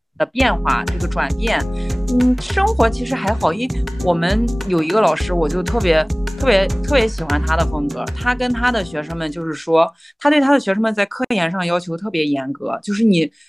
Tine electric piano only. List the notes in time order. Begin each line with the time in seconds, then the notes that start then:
0.40 F3 G#3 C4 G#4
1.30 F3 G#3 C4 G#4
1.60 F3 G#3 C4 G#4
2.07 F3 G#3 C4 G#4
2.50 E3 A#3 C4 G4
2.80 E3 A#3 C4 G4
3.70 E3 A#3 C4 G4
4.00 E3 A#3 C4 G4
4.47 E3 A#3 C4 G4
4.90 E3 A#3 C4 G4
5.20 F3 G#3 C4 G#4
6.10 F3 G#3 C4 G#4
6.40 F3 G#3 C4 G#4
6.87 F3 G#3 C4 G#4
7.30 E3 A#3 C4 G4
7.60 E3 A#3 C4 G4
8.50 E3 A#3 C4 G4
8.80 E3 A#3 C4 G4
9.27 E3 A#3 C4 G4
9.70 E3 A#3 C4 G4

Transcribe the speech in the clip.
的变化，这个转变，嗯，生活其实还好，因为我们有一个老师，我就特别特别特别喜欢他的风格。他跟他的学生们就是说，他对他的学生们在科研上要求特别严格，就是你